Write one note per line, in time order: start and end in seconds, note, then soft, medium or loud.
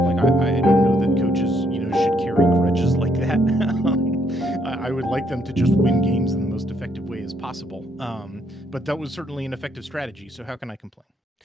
0.00 2.33 F2 soft
0.00 0.20 C5 medium
0.00 0.24 G5 medium
0.21 1.89 C3 soft
0.21 0.62 A4 soft
0.21 0.66 F5 medium
0.63 2.33 G3 soft
0.63 1.90 A#4 medium
0.63 1.89 G5 medium
1.07 2.79 C4 soft
1.92 2.35 A#4 soft
1.92 2.38 G5 medium
2.36 5.54 F2 soft
2.36 4.36 A4 soft
2.36 4.35 F5 medium
2.84 4.97 C3 soft
3.32 5.65 A3 soft
3.84 5.65 C4 soft
4.41 4.98 F5 soft
5.03 5.66 G5 soft
5.56 9.13 F2 soft
5.61 9.18 C3 soft
5.67 9.24 G3 soft
5.73 9.30 C4 soft
5.79 9.36 A4 soft
5.84 9.41 F5 soft